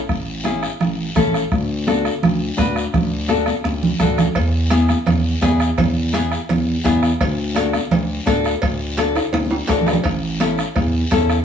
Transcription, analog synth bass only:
0.09 A1
0.80 A1
1.16 A1
1.51 D2
2.22 D2
2.59 D2
2.94 D2
3.65 D2
4.00 D2
4.35 E2
5.06 E2
5.42 E2
5.78 E2
6.49 E2
6.85 E2
7.21 D2
7.91 D2
8.27 D2
8.62 D2
9.33 D2
9.69 D2
10.05 A1
10.76 E2
11.12 E2

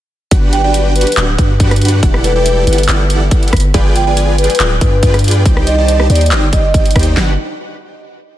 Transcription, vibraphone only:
0.53 G5
0.64 D5
0.96 B4
1.07 B4
2.24 B4
2.36 B4
3.96 G5
4.07 D5
4.38 B4
4.50 B4
4.81 B4
4.92 B4
5.67 D#5
5.78 D#5
6.10 D5
6.53 D#5
6.64 D#5

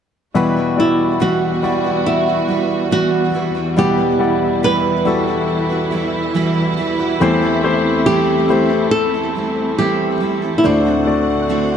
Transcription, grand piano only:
0.34 E2 B2 G3 E4 F#4 B4
0.77 G3 E4 F#4 D5
1.63 G3 E4 F#4 D5
3.77 E2 B2 G3 E4 D5 F#5
4.19 G3 E4 D5 F#5
5.05 G3 E4 F#4 A4
7.20 E2 E3 A3 E4 G4 C5
7.63 A3 E4 G4 C5
8.49 A3 E4 G4 C5
10.63 D2 A2 A3 D4 F#4 C5
11.06 A3 D4 F#4 D5

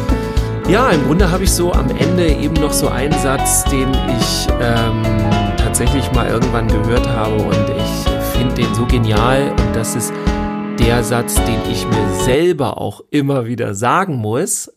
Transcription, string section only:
Already playing: C#3 E3 E4
2.54 G#2 F#3 C#4 F#4
4.47 D3 F3 A3 B3 D4
6.96 C#3 E3 G#3 C#4 E4
9.16 D3 G#3 B3
11.37 A2 C#3 F#3 C#4 F#4

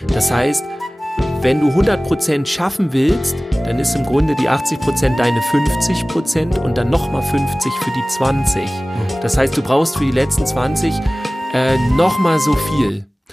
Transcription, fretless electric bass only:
0.09 F1
1.20 F1
1.81 F1
3.10 F1
3.53 A#1
4.82 A#1
5.05 A#2
5.68 A#1
6.35 A#1
6.52 F#1
6.95 F#1
8.25 G#1
8.48 F#2
9.11 muted fretless electric bass stroke
9.35 F#1
9.96 G1
10.39 G#1
11.68 G#1
11.91 G#2
12.54 G#1

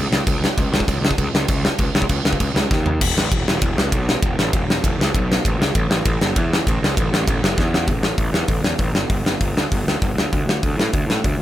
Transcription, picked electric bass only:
0.11 C#2
0.27 C#2
0.58 C#2
0.72 C#2
0.88 C#2
1.01 C#2
1.18 C#2
1.34 C#2
1.49 C#2
1.79 C#2
1.95 C#2
2.09 C#2
2.25 C#2
2.41 C#2
2.54 C#2
2.71 D#2
3.01 E1
3.15 A1
3.32 E1
3.46 E1
3.62 E1
3.77 C#2
3.93 B1
4.22 E1
4.38 A1
4.53 E1
4.66 E1
4.84 E1
4.98 C#2
5.15 B1
5.45 A1
5.59 C#2
5.75 A1
5.89 A1
6.05 A1
6.21 F#1
6.36 E2
6.67 A1
6.82 C#2
6.97 A1
7.12 A1
7.28 A1
7.42 F#1
7.58 E2
7.88 A1
8.01 A1
8.18 A1
8.32 E2
8.48 A1
8.61 E2
8.79 A1
8.93 G1
9.10 G1
9.24 G1
9.41 G1
9.53 D2
9.72 G1
9.85 D2
10.02 G1
10.14 D2
10.33 D2
10.46 D2
10.64 D2
10.77 A2
10.93 D2
11.06 A2
11.25 D2
11.38 D2

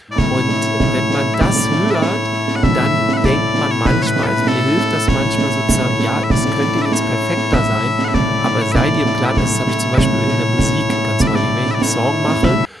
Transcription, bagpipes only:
0.11 A2 A3 E4 D5
0.18 C#5
1.34 E5
1.41 D5
1.91 E5
1.95 D5
2.02 C#5
2.56 F#5
2.63 E5
3.13 E5 F#5
3.25 D5
3.71 C#5
3.87 B4
4.03 C#5
4.07 B4
4.23 A4 B4
4.47 A4
5.08 C#5
6.24 E5
6.31 D5
6.82 D5 E5
6.93 C#5
7.54 E5
8.04 E5 F#5
8.14 D5
8.61 C#5
8.72 D5 E5
9.26 D5 E5
9.37 C#5
9.95 C#5 E5
11.21 D5
11.27 E5
11.35 D5
11.71 D5 E5
11.82 C#5
12.44 E5

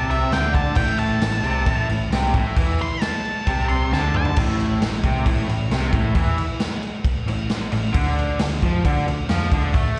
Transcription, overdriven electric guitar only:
Already playing: C3
0.34 D3
0.78 A2
1.23 A2
1.44 C3
1.67 A2
1.90 A2
2.13 C3
2.35 A2
2.58 E3
3.48 C3
3.93 D3
4.38 A2
4.82 A2
5.04 C3
5.26 A2
5.49 A2
5.72 C3
5.93 A2
6.16 E3
7.29 A2
7.73 A2
7.93 D3
8.40 D3
8.63 F3
8.85 D3
9.08 D3
9.29 F3
9.53 D3
9.74 A3

